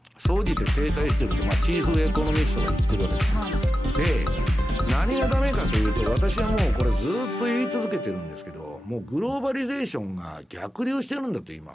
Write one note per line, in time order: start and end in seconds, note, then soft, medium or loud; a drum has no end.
0.25 6.80 G3 medium
0.25 0.31 G3 medium
0.25 6.80 D4 medium
0.25 4.98 D4 medium
0.25 kick loud
0.25 closed hi-hat medium
0.25 cabasa medium
0.25 high woodblock soft
0.35 0.39 F3 medium
0.35 closed hi-hat soft
0.35 cabasa soft
0.46 0.53 G1 loud
0.46 0.52 D4 loud
0.46 4.87 D5 medium
0.46 open hi-hat loud
0.57 0.63 G1 medium
0.57 0.66 G3 medium
0.57 4.98 G4 medium
0.57 cabasa medium
0.57 high woodblock medium
0.67 kick loud
0.67 clap loud
0.67 closed hi-hat medium
0.67 cabasa medium
0.78 0.84 G3 medium
0.78 closed hi-hat soft
0.78 cabasa soft
0.78 high woodblock soft
0.89 0.95 G1 medium
0.89 1.01 F3 medium
0.89 open hi-hat medium
0.99 1.05 G1 medium
0.99 1.05 A3 medium
0.99 closed hi-hat soft
0.99 cabasa medium
1.10 1.16 G3 medium
1.10 kick loud
1.10 clap medium
1.10 closed hi-hat medium
1.10 cabasa medium
1.10 high woodblock medium
1.20 1.26 F1 medium
1.20 1.24 A3 medium
1.20 closed hi-hat soft
1.20 cabasa soft
1.31 1.37 A1 loud
1.31 1.40 A#3 medium
1.31 open hi-hat loud
1.31 high woodblock soft
1.41 1.48 A1 medium
1.41 1.53 G3 medium
1.41 closed hi-hat soft
1.41 cabasa medium
1.52 1.61 A3 loud
1.52 kick loud
1.52 clap loud
1.52 closed hi-hat medium
1.52 cabasa medium
1.62 1.69 A1 medium
1.62 1.66 G3 medium
1.62 closed hi-hat soft
1.62 cabasa soft
1.62 high woodblock medium
1.73 1.85 G4 loud
1.73 open hi-hat medium
1.84 1.90 A1 medium
1.84 1.90 A3 medium
1.84 closed hi-hat soft
1.84 cabasa medium
1.84 high woodblock soft
1.94 2.00 G3 medium
1.94 kick loud
1.94 closed hi-hat medium
1.94 cabasa medium
2.05 2.11 G3 loud
2.05 closed hi-hat soft
2.05 cabasa soft
2.15 2.22 G1 loud
2.15 2.24 A#3 medium
2.15 open hi-hat loud
2.15 high woodblock medium
2.25 2.32 G1 medium
2.25 2.38 G3 loud
2.25 closed hi-hat soft
2.25 cabasa medium
2.36 2.49 A3 loud
2.36 kick loud
2.36 clap loud
2.36 closed hi-hat medium
2.36 cabasa medium
2.36 high woodblock soft
2.47 2.53 G4 loud
2.47 closed hi-hat soft
2.47 cabasa soft
2.58 2.64 G1 medium
2.58 2.70 G4 loud
2.58 open hi-hat loud
2.68 2.74 G1 medium
2.68 2.72 A#3 loud
2.68 closed hi-hat soft
2.68 cabasa medium
2.68 high woodblock medium
2.79 2.85 G3 medium
2.79 kick loud
2.79 closed hi-hat medium
2.79 cabasa medium
2.89 2.96 G2 medium
2.89 2.95 G3 loud
2.89 closed hi-hat soft
2.89 cabasa soft
2.89 high woodblock soft
3.00 3.06 A#1 loud
3.00 3.06 G3 loud
3.00 open hi-hat loud
3.10 3.17 A#1 medium
3.10 3.22 G3 medium
3.10 closed hi-hat soft
3.10 cabasa medium
3.21 3.33 A3 loud
3.21 kick loud
3.21 clap loud
3.21 closed hi-hat medium
3.21 cabasa medium
3.21 high woodblock medium
3.31 3.38 G1 medium
3.31 3.37 G4 loud
3.31 closed hi-hat soft
3.31 cabasa soft
3.42 3.54 G4 loud
3.42 open hi-hat loud
3.42 high woodblock soft
3.53 3.59 G1 medium
3.53 3.56 A#3 loud
3.53 closed hi-hat soft
3.53 cabasa medium
3.63 3.69 F3 medium
3.63 6.80 C4 medium
3.63 3.84 C5 loud
3.63 kick loud
3.63 closed hi-hat medium
3.63 cabasa medium
3.71 3.77 E3 medium
3.71 6.80 F4 medium
3.71 closed hi-hat soft
3.71 cabasa soft
3.71 high woodblock medium
3.84 3.91 F1 medium
3.84 3.90 C4 loud
3.84 open hi-hat loud
3.95 4.01 F1 medium
3.95 4.04 F3 medium
3.95 4.16 C5 loud
3.95 closed hi-hat soft
3.95 cabasa medium
3.95 high woodblock soft
4.05 kick loud
4.05 clap loud
4.05 closed hi-hat medium
4.05 cabasa medium
4.16 4.22 F3 medium
4.16 closed hi-hat soft
4.16 cabasa soft
4.27 4.33 F1 loud
4.27 4.39 E3 medium
4.27 4.48 C5 loud
4.27 open hi-hat loud
4.27 high woodblock medium
4.37 4.43 F1 medium
4.37 4.43 G4 medium
4.37 closed hi-hat soft
4.37 cabasa medium
4.48 4.54 F3 medium
4.48 kick loud
4.48 clap medium
4.48 closed hi-hat medium
4.48 cabasa medium
4.48 high woodblock soft
4.58 4.65 C2 medium
4.58 4.62 G3 medium
4.58 4.79 C5 loud
4.58 closed hi-hat soft
4.58 cabasa soft
4.69 4.75 G1 medium
4.69 4.78 A3 medium
4.69 open hi-hat loud
4.79 4.86 G1 medium
4.79 4.92 F3 medium
4.79 6.80 C5 medium
4.79 closed hi-hat soft
4.79 cabasa medium
4.79 high woodblock medium
4.90 4.99 G3 loud
4.90 kick loud
4.90 clap loud
4.90 closed hi-hat medium
4.90 cabasa medium
5.00 5.07 G1 medium
5.00 5.04 F3 medium
5.00 closed hi-hat soft
5.00 cabasa soft
5.00 high woodblock soft
5.11 5.23 F4 loud
5.11 open hi-hat loud
5.21 5.28 G1 medium
5.21 5.28 G4 medium
5.21 5.43 E5 loud
5.21 cabasa medium
5.32 5.38 F3 medium
5.32 kick loud
5.32 closed hi-hat medium
5.32 cabasa medium
5.32 high woodblock medium
5.43 5.49 F3 loud
5.43 closed hi-hat soft
5.43 cabasa soft
5.53 5.60 F1 loud
5.53 5.62 A3 medium
5.53 open hi-hat loud
5.53 high woodblock soft
5.64 5.70 F1 medium
5.64 5.76 F3 loud
5.64 closed hi-hat soft
5.64 cabasa medium
5.74 5.87 G3 loud
5.74 kick loud
5.74 clap loud
5.74 closed hi-hat medium
5.74 cabasa medium
5.85 5.91 F4 loud
5.85 5.99 C5 loud
5.85 closed hi-hat soft
5.85 cabasa soft
5.85 high woodblock medium
5.96 6.02 F1 loud
5.96 6.08 F4 loud
5.96 open hi-hat loud
6.06 6.12 F1 medium
6.06 6.10 A3 loud
6.06 6.27 D5 loud
6.06 closed hi-hat soft
6.06 cabasa medium
6.06 high woodblock soft
6.16 6.23 F3 medium
6.16 kick loud
6.16 closed hi-hat medium
6.16 cabasa medium
6.27 6.34 F1 medium
6.27 6.33 F3 loud
6.27 closed hi-hat soft
6.27 cabasa soft
6.38 6.44 F1 medium
6.38 6.47 F3 medium
6.38 6.80 E5 loud
6.38 open hi-hat loud
6.38 high woodblock medium
6.48 6.55 F1 medium
6.48 6.52 F3 medium
6.48 closed hi-hat soft
6.48 cabasa medium
6.59 6.65 F3 medium
6.59 kick loud
6.59 clap loud
6.59 closed hi-hat medium
6.59 cabasa medium
6.59 high woodblock soft
6.70 6.76 C2 medium
6.70 6.75 F3 medium
6.70 closed hi-hat soft
6.70 cabasa soft
6.80 7.00 G1 loud
6.80 7.00 G3 loud
6.80 8.45 D4 medium
6.80 6.96 D5 loud
6.80 kick loud
6.80 crash medium
6.86 8.45 G4 medium
6.91 cabasa medium
7.14 8.66 D5 medium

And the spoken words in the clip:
総じて停滞してるって、まあチーフエコノミストが言ってるわけです。はい、で、何がダメかというと、私はもうこれずっと言い続けてるんですけど、もうグローバリゼーションが逆流してるんだと、今。